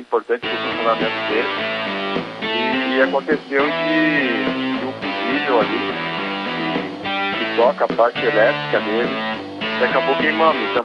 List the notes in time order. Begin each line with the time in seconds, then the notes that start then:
0.43 A1 A2 A3, kick, open hi-hat
0.72 E2 E3 E4, kick, open hi-hat
0.87 snare
1.00 A1 A2 A3, snare, open hi-hat
1.28 G1 G2 G3, kick, open hi-hat
1.57 A1 A2 A3, kick, open hi-hat
1.85 G1 G2 G3, open hi-hat
2.14 A1 A2, snare, open hi-hat
2.42 A2 A3 A4, kick, open hi-hat
2.46 snare
2.72 C2 C3 C4, kick, open hi-hat
3.02 muted fingered electric bass stroke, muted distorted electric guitar stroke, open hi-hat
3.18 snare
3.31 snare, open hi-hat
3.59 E2 E3 E4, kick, open hi-hat
3.88 open hi-hat
4.17 C2 C3 C4, kick, open hi-hat
4.46 snare, open hi-hat
4.74 A1 A2, open hi-hat
5.02 G1 G2 G3, kick, crash
5.31 D2 D3 D4, kick, open hi-hat
5.60 G1 G2 G3, snare, open hi-hat
5.89 E1 E2 E3, kick
6.17 G1 G2 G3, kick, open hi-hat
6.46 E1 E2 E3, open hi-hat
6.75 G1 G2, snare, open hi-hat
7.03 G2 G3 G4, kick, open hi-hat
7.32 A1 A2 A3, kick, open hi-hat
7.60 muted distorted electric guitar stroke, muted fingered electric bass stroke, open hi-hat
7.89 snare, open hi-hat
8.15 D2 D3 D4, kick, open hi-hat
8.47 open hi-hat
8.76 A1 A2 A3, kick, open hi-hat
9.03 snare, open hi-hat
9.32 G1 G2, open hi-hat
9.61 A1 A2 A3, kick, crash
9.90 E2 E3 E4, kick, open hi-hat
10.06 snare
10.18 A1 A2 A3, snare, open hi-hat
10.48 G1 G2 G3, kick, open hi-hat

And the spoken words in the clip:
importantes para o funcionamento dele. E, e aconteceu de, de, um fusível ali que, que toca a parte elétrica dele que acabou queimando. Então,